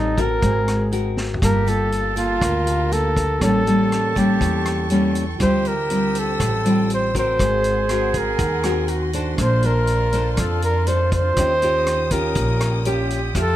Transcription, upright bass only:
0, 0, Header, 1, 2, 480
1, 0, Start_track
1, 0, Tempo, 497100
1, 1371, Time_signature, 4, 2, 24, 8
1, 13093, End_track
2, 0, Start_track
2, 0, Title_t, "Upright bass"
2, 0, Program_c, 0, 32
2, 0, Note_on_c, 0, 33, 91
2, 369, Note_off_c, 0, 33, 0
2, 411, Note_on_c, 0, 32, 105
2, 1333, Note_off_c, 0, 32, 0
2, 1371, Note_on_c, 0, 31, 87
2, 2294, Note_off_c, 0, 31, 0
2, 2331, Note_on_c, 0, 38, 92
2, 3254, Note_off_c, 0, 38, 0
2, 3297, Note_on_c, 0, 33, 96
2, 4217, Note_off_c, 0, 33, 0
2, 4257, Note_on_c, 0, 40, 102
2, 5178, Note_off_c, 0, 40, 0
2, 5217, Note_on_c, 0, 38, 80
2, 6138, Note_off_c, 0, 38, 0
2, 6178, Note_on_c, 0, 33, 105
2, 7099, Note_off_c, 0, 33, 0
2, 7137, Note_on_c, 0, 32, 81
2, 8058, Note_off_c, 0, 32, 0
2, 8099, Note_on_c, 0, 39, 93
2, 9019, Note_off_c, 0, 39, 0
2, 9060, Note_on_c, 0, 34, 91
2, 9979, Note_off_c, 0, 34, 0
2, 10017, Note_on_c, 0, 41, 101
2, 10937, Note_off_c, 0, 41, 0
2, 10977, Note_on_c, 0, 39, 87
2, 11897, Note_off_c, 0, 39, 0
2, 11932, Note_on_c, 0, 34, 91
2, 12854, Note_off_c, 0, 34, 0
2, 12888, Note_on_c, 0, 41, 87
2, 13093, Note_off_c, 0, 41, 0
2, 13093, End_track
0, 0, End_of_file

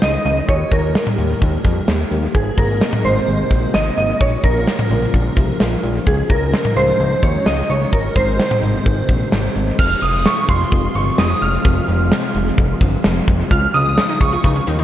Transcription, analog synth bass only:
0, 0, Header, 1, 2, 480
1, 0, Start_track
1, 0, Tempo, 465116
1, 503, Time_signature, 4, 2, 24, 8
1, 15312, End_track
2, 0, Start_track
2, 0, Title_t, "Analog synth bass"
2, 0, Program_c, 0, 38
2, 21, Note_on_c, 0, 37, 97
2, 190, Note_off_c, 0, 37, 0
2, 261, Note_on_c, 0, 37, 99
2, 430, Note_off_c, 0, 37, 0
2, 501, Note_on_c, 0, 39, 111
2, 670, Note_off_c, 0, 39, 0
2, 739, Note_on_c, 0, 39, 96
2, 992, Note_off_c, 0, 39, 0
2, 1221, Note_on_c, 0, 39, 105
2, 1390, Note_off_c, 0, 39, 0
2, 1463, Note_on_c, 0, 39, 101
2, 1631, Note_off_c, 0, 39, 0
2, 1700, Note_on_c, 0, 41, 93
2, 1869, Note_off_c, 0, 41, 0
2, 1942, Note_on_c, 0, 39, 92
2, 2110, Note_off_c, 0, 39, 0
2, 2181, Note_on_c, 0, 39, 97
2, 2350, Note_off_c, 0, 39, 0
2, 2422, Note_on_c, 0, 32, 106
2, 2590, Note_off_c, 0, 32, 0
2, 2659, Note_on_c, 0, 32, 98
2, 2912, Note_off_c, 0, 32, 0
2, 3142, Note_on_c, 0, 32, 100
2, 3310, Note_off_c, 0, 32, 0
2, 3382, Note_on_c, 0, 32, 101
2, 3550, Note_off_c, 0, 32, 0
2, 3619, Note_on_c, 0, 34, 92
2, 3789, Note_off_c, 0, 34, 0
2, 3862, Note_on_c, 0, 32, 105
2, 4030, Note_off_c, 0, 32, 0
2, 4103, Note_on_c, 0, 32, 99
2, 4271, Note_off_c, 0, 32, 0
2, 4342, Note_on_c, 0, 34, 102
2, 4510, Note_off_c, 0, 34, 0
2, 4579, Note_on_c, 0, 34, 93
2, 4832, Note_off_c, 0, 34, 0
2, 5061, Note_on_c, 0, 34, 104
2, 5229, Note_off_c, 0, 34, 0
2, 5304, Note_on_c, 0, 34, 104
2, 5471, Note_off_c, 0, 34, 0
2, 5539, Note_on_c, 0, 36, 88
2, 5708, Note_off_c, 0, 36, 0
2, 5781, Note_on_c, 0, 34, 100
2, 5949, Note_off_c, 0, 34, 0
2, 6021, Note_on_c, 0, 34, 101
2, 6189, Note_off_c, 0, 34, 0
2, 6261, Note_on_c, 0, 37, 112
2, 6430, Note_off_c, 0, 37, 0
2, 6499, Note_on_c, 0, 37, 92
2, 6752, Note_off_c, 0, 37, 0
2, 6981, Note_on_c, 0, 37, 99
2, 7149, Note_off_c, 0, 37, 0
2, 7221, Note_on_c, 0, 37, 99
2, 7390, Note_off_c, 0, 37, 0
2, 7460, Note_on_c, 0, 39, 92
2, 7629, Note_off_c, 0, 39, 0
2, 7702, Note_on_c, 0, 37, 102
2, 7870, Note_off_c, 0, 37, 0
2, 7942, Note_on_c, 0, 37, 95
2, 8110, Note_off_c, 0, 37, 0
2, 8182, Note_on_c, 0, 32, 107
2, 8350, Note_off_c, 0, 32, 0
2, 8419, Note_on_c, 0, 32, 96
2, 8672, Note_off_c, 0, 32, 0
2, 8902, Note_on_c, 0, 32, 97
2, 9070, Note_off_c, 0, 32, 0
2, 9143, Note_on_c, 0, 32, 109
2, 9311, Note_off_c, 0, 32, 0
2, 9380, Note_on_c, 0, 34, 91
2, 9549, Note_off_c, 0, 34, 0
2, 9622, Note_on_c, 0, 32, 101
2, 9790, Note_off_c, 0, 32, 0
2, 9862, Note_on_c, 0, 32, 97
2, 10030, Note_off_c, 0, 32, 0
2, 10102, Note_on_c, 0, 29, 105
2, 10270, Note_off_c, 0, 29, 0
2, 10342, Note_on_c, 0, 29, 100
2, 10594, Note_off_c, 0, 29, 0
2, 10822, Note_on_c, 0, 29, 98
2, 10990, Note_off_c, 0, 29, 0
2, 11064, Note_on_c, 0, 29, 110
2, 11231, Note_off_c, 0, 29, 0
2, 11302, Note_on_c, 0, 31, 95
2, 11470, Note_off_c, 0, 31, 0
2, 11542, Note_on_c, 0, 29, 106
2, 11710, Note_off_c, 0, 29, 0
2, 11783, Note_on_c, 0, 29, 101
2, 11951, Note_off_c, 0, 29, 0
2, 12022, Note_on_c, 0, 29, 111
2, 12190, Note_off_c, 0, 29, 0
2, 12263, Note_on_c, 0, 29, 103
2, 12515, Note_off_c, 0, 29, 0
2, 12743, Note_on_c, 0, 29, 104
2, 12911, Note_off_c, 0, 29, 0
2, 12984, Note_on_c, 0, 29, 103
2, 13152, Note_off_c, 0, 29, 0
2, 13219, Note_on_c, 0, 31, 96
2, 13388, Note_off_c, 0, 31, 0
2, 13463, Note_on_c, 0, 29, 107
2, 13631, Note_off_c, 0, 29, 0
2, 13703, Note_on_c, 0, 29, 101
2, 13871, Note_off_c, 0, 29, 0
2, 13942, Note_on_c, 0, 37, 109
2, 14110, Note_off_c, 0, 37, 0
2, 14182, Note_on_c, 0, 37, 100
2, 14434, Note_off_c, 0, 37, 0
2, 14662, Note_on_c, 0, 37, 101
2, 14830, Note_off_c, 0, 37, 0
2, 14903, Note_on_c, 0, 37, 114
2, 15071, Note_off_c, 0, 37, 0
2, 15142, Note_on_c, 0, 39, 99
2, 15311, Note_off_c, 0, 39, 0
2, 15312, End_track
0, 0, End_of_file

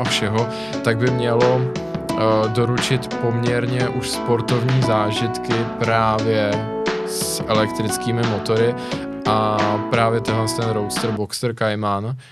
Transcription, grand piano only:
0, 0, Header, 1, 2, 480
1, 0, Start_track
1, 0, Tempo, 681818
1, 1475, Time_signature, 4, 2, 24, 8
1, 7862, End_track
2, 0, Start_track
2, 0, Title_t, "Grand piano"
2, 0, Program_c, 0, 0
2, 0, Control_c, 0, 64, 127
2, 0, Note_on_c, 0, 47, 93
2, 35, Note_on_c, 0, 57, 85
2, 266, Note_off_c, 0, 57, 0
2, 274, Note_off_c, 0, 47, 0
2, 277, Note_on_c, 0, 57, 83
2, 284, Control_c, 0, 64, 0
2, 411, Control_c, 0, 64, 127
2, 514, Note_on_c, 0, 61, 99
2, 746, Note_off_c, 0, 57, 0
2, 756, Note_on_c, 0, 57, 80
2, 994, Note_on_c, 0, 54, 89
2, 1232, Note_on_c, 0, 52, 80
2, 1473, Note_off_c, 0, 52, 0
2, 1474, Note_off_c, 0, 61, 0
2, 1475, Note_off_c, 0, 54, 0
2, 1475, Note_off_c, 0, 57, 0
2, 1475, Note_on_c, 0, 47, 86
2, 1484, Control_c, 0, 64, 0
2, 1598, Control_c, 0, 64, 127
2, 1952, Note_on_c, 0, 57, 79
2, 2192, Note_on_c, 0, 59, 89
2, 2433, Note_off_c, 0, 57, 0
2, 2433, Note_off_c, 0, 59, 0
2, 2435, Note_off_c, 0, 47, 0
2, 2437, Note_on_c, 0, 61, 93
2, 2444, Control_c, 0, 64, 0
2, 2576, Control_c, 0, 64, 127
2, 2681, Note_on_c, 0, 59, 80
2, 2922, Note_on_c, 0, 57, 85
2, 3160, Note_on_c, 0, 55, 74
2, 3394, Note_on_c, 0, 47, 96
2, 3396, Note_off_c, 0, 61, 0
2, 3397, Note_off_c, 0, 55, 0
2, 3398, Note_off_c, 0, 57, 0
2, 3398, Note_off_c, 0, 59, 0
2, 3404, Control_c, 0, 64, 0
2, 3528, Control_c, 0, 64, 127
2, 3876, Note_on_c, 0, 57, 84
2, 4106, Note_off_c, 0, 57, 0
2, 4114, Note_off_c, 0, 47, 0
2, 4117, Note_on_c, 0, 57, 83
2, 4125, Control_c, 0, 64, 0
2, 4257, Control_c, 0, 64, 127
2, 4356, Note_on_c, 0, 61, 99
2, 4586, Note_off_c, 0, 57, 0
2, 4597, Note_on_c, 0, 57, 79
2, 4833, Note_on_c, 0, 54, 90
2, 5071, Note_on_c, 0, 52, 76
2, 5313, Note_off_c, 0, 52, 0
2, 5314, Note_off_c, 0, 54, 0
2, 5315, Note_off_c, 0, 61, 0
2, 5316, Note_off_c, 0, 57, 0
2, 5316, Note_on_c, 0, 47, 86
2, 5324, Control_c, 0, 64, 0
2, 5439, Control_c, 0, 64, 127
2, 5792, Note_on_c, 0, 57, 85
2, 6032, Note_on_c, 0, 59, 89
2, 6273, Note_off_c, 0, 57, 0
2, 6273, Note_off_c, 0, 59, 0
2, 6275, Note_off_c, 0, 47, 0
2, 6277, Note_on_c, 0, 61, 96
2, 6284, Control_c, 0, 64, 0
2, 6397, Control_c, 0, 64, 127
2, 6520, Note_on_c, 0, 59, 81
2, 6761, Note_on_c, 0, 57, 85
2, 6998, Note_on_c, 0, 55, 73
2, 7236, Note_off_c, 0, 55, 0
2, 7236, Note_off_c, 0, 61, 0
2, 7236, Note_on_c, 0, 47, 93
2, 7238, Note_off_c, 0, 57, 0
2, 7238, Note_off_c, 0, 59, 0
2, 7244, Control_c, 0, 64, 0
2, 7362, Control_c, 0, 64, 127
2, 7716, Note_on_c, 0, 57, 85
2, 7862, Note_off_c, 0, 47, 0
2, 7862, Note_off_c, 0, 57, 0
2, 7862, End_track
0, 0, End_of_file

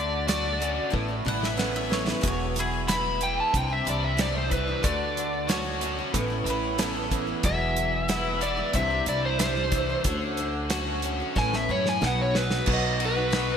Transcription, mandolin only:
0, 0, Header, 1, 2, 480
1, 0, Start_track
1, 0, Tempo, 652174
1, 1646, Time_signature, 4, 2, 24, 8
1, 9985, End_track
2, 0, Start_track
2, 0, Title_t, "Mandolin"
2, 0, Program_c, 0, 25
2, 943, Note_on_c, 0, 78, 95
2, 1048, Note_off_c, 0, 78, 0
2, 1068, Note_on_c, 0, 76, 79
2, 1169, Note_off_c, 0, 76, 0
2, 1172, Note_on_c, 0, 78, 75
2, 1282, Note_off_c, 0, 78, 0
2, 1295, Note_on_c, 0, 76, 74
2, 1403, Note_off_c, 0, 76, 0
2, 1419, Note_on_c, 0, 73, 71
2, 1525, Note_off_c, 0, 73, 0
2, 1546, Note_on_c, 0, 71, 77
2, 1648, Note_off_c, 0, 71, 0
2, 1674, Note_on_c, 0, 73, 86
2, 1893, Note_off_c, 0, 73, 0
2, 1906, Note_on_c, 0, 64, 75
2, 1914, Note_on_c, 0, 68, 89
2, 2119, Note_off_c, 0, 64, 0
2, 2133, Note_off_c, 0, 68, 0
2, 4052, Note_on_c, 0, 73, 83
2, 4745, Note_off_c, 0, 73, 0
2, 4783, Note_on_c, 0, 71, 70
2, 5006, Note_off_c, 0, 71, 0
2, 5023, Note_on_c, 0, 69, 85
2, 5245, Note_off_c, 0, 69, 0
2, 9985, End_track
0, 0, End_of_file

